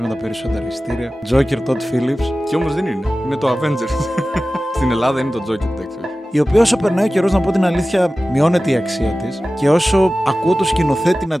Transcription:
Already playing: E2 E4 E5
0.05 E4 B4 E5 G#5, bombo rim
0.27 E4 B4 G#5
0.47 G#3 B3 E4 B4 E5 G#5, bombo low
0.90 E4 B4 E5 G#5, bombo rim, bombo low
1.12 E4 B4 G#5
1.32 B2 E4 G#4 B4 E5 G#5, bombo low
1.76 E4 B4 E5 G#5, bombo rim
1.98 E4 B4 G#5
2.18 G#3 B3 E4 G#4 B4 E5 G#5, bombo low
2.61 E4 B4 E5 G#5, bombo rim, bombo low
2.83 E4 B4 G#5
3.03 A2 E4 A4 C5 E5 A5 C6, bombo low
3.08 A5
3.46 E4 C5 E5 A5 D6, bombo rim
3.53 C6
3.70 E4 C5 A5
3.89 A3 C4 E4 C5 E5 A5, bombo low
4.32 E4 C5 E5 A5, bombo rim, bombo low
4.54 E4 C5 A5
4.74 E2 E4 A4 C5 E5 A5, bombo low
5.17 E4 C5 E5 A5, bombo rim
5.39 E4 C5 A5
5.60 A3 C4 E4 C5 E5 A5, bombo low
6.03 E4 C5 E5 A5, bombo rim
6.24 E4 C5 A5
6.46 C3 E4 G4 C5 E5 F5 G5, bombo low
6.53 E5
6.88 E4 C5 E5 G5, bombo rim
7.09 E4 C5 G5
7.29 G3 E4 C5 E5 G5, bombo low
7.34 C4 E4
7.73 E4 C5 E5 G5, bombo rim, bombo low
7.94 E4 C5 G5
8.16 G2 E4 G4 C5 E5 G5, bombo low
8.21 E5
8.59 E4 C5 E5 G5, bombo rim
8.82 E4 C5 G5
9.01 G3 C4 E4 C5 E5 G5, bombo low
9.44 E4 A4 C5 E5 G5 A5, bombo rim, bombo low
9.65 E4 C5 G5
9.86 A2 E4 A4 C5 E5 A5, bombo low
10.29 E4 C5 E5 A5, bombo rim
10.51 E4 C5 A5
10.72 A3 C4 E4 C5 E5 A5, bombo low
11.14 E4 C5 E5 A5, bombo rim, bombo low

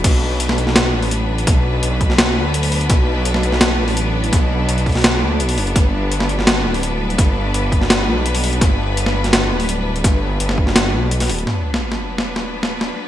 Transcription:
0.04 B1 F#3 B3 D4 B4, kick, snare, closed hi-hat, crash
0.40 closed hi-hat
0.49 snare
0.58 closed hi-hat
0.67 snare
0.76 snare, closed hi-hat
0.93 A1
1.02 open hi-hat
1.11 closed hi-hat
1.38 closed hi-hat
1.47 B1, kick, snare, closed hi-hat
1.83 B1, closed hi-hat
2.01 kick, closed hi-hat
2.10 snare
2.18 snare, closed hi-hat
2.37 D2
2.54 closed hi-hat
2.63 open hi-hat
2.72 open hi-hat
2.81 closed hi-hat
2.90 B1, kick, snare, closed hi-hat
3.25 closed hi-hat
3.34 snare
3.43 closed hi-hat
3.52 snare
3.61 snare, closed hi-hat
3.79 A1
3.88 open hi-hat
3.97 closed hi-hat
4.24 closed hi-hat
4.32 B1, kick, snare, closed hi-hat
4.68 B1, closed hi-hat
4.78 closed hi-hat
4.86 kick, open hi-hat
4.89 open hi-hat
4.92 snare, open hi-hat
4.95 open hi-hat
4.98 open hi-hat
5.01 snare, closed hi-hat, open hi-hat
5.22 D2
5.40 B1, closed hi-hat
5.49 open hi-hat
5.57 F#1, open hi-hat
5.67 closed hi-hat
5.76 G1 G3 B4, kick, snare, closed hi-hat
6.12 closed hi-hat
6.20 snare
6.29 closed hi-hat
6.39 snare
6.47 snare, closed hi-hat
6.65 D1
6.74 open hi-hat
6.83 closed hi-hat
7.10 closed hi-hat
7.18 G1, kick, snare, closed hi-hat
7.54 G1, closed hi-hat
7.72 kick, closed hi-hat
7.81 snare
7.90 snare, closed hi-hat
8.08 B1
8.26 closed hi-hat
8.35 open hi-hat
8.44 open hi-hat
8.53 closed hi-hat
8.61 G1, kick, snare, closed hi-hat
8.97 closed hi-hat
9.06 snare
9.24 snare, closed hi-hat
9.33 snare, closed hi-hat
9.51 D1
9.60 open hi-hat
9.69 closed hi-hat
9.96 closed hi-hat
10.04 G1, kick, snare, closed hi-hat
10.40 G1, closed hi-hat
10.49 snare
10.58 kick
10.67 snare
10.76 snare, closed hi-hat
10.94 B1
11.11 closed hi-hat
11.20 snare, open hi-hat
11.29 D1, open hi-hat
11.38 closed hi-hat
11.47 F#3 B3 D4 B4, snare, sub drop
11.74 snare
11.92 snare
12.18 snare
12.36 snare
12.63 snare
12.81 snare

